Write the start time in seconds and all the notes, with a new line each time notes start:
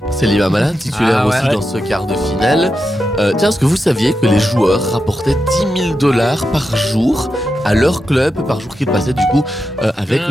Already playing: D4 F#4 B4
0.05 D2
0.25 F#3 A3 B3 D4
0.35 E2
0.66 F2
0.97 F#2
1.28 G2
1.58 F#2 F#3 A3 B3 D4
1.81 G4
1.89 B1 F#4
2.08 F#3 A3 B3 D4 A4
2.20 D2 D5
2.40 F#5, muted upright bass stroke
2.51 F#2 E3 G#3 A#3 C#4 E5
2.73 D#5
2.82 G#2 C#5
3.00 B4
3.13 A#2 A#4
3.32 E3 G#3 A#3 D#4
3.43 F#2
3.74 B2
3.96 A4
4.05 A2 B4
4.24 F#3 A3 B3 D4 C#5
4.36 G2 D5
4.56 C5
4.66 F#2 F#3 A3 B3 D4 B4
4.86 A4
4.97 E2 G#4
5.19 A4
5.28 D2 B4
5.47 C5
5.59 B1 B4
5.79 A4
5.90 G#1 G#4
6.10 F#4
6.21 A1 G4
6.41 G3 B3 C4 E4
6.51 A#1
6.73 D5
6.82 B1 G4
7.11 C2 G3 B3 C4 F#4
7.34 B4
7.42 D2 C5
7.66 D5
7.73 E2 F#3 A3 C4 E4
8.04 F#2
8.35 A2 F#3 A3 C4 E4
8.66 G2
8.86 F#3 A3 B3 D4
8.96 D2
9.18 F#5
9.27 F#2 B4
9.58 B1
9.78 D5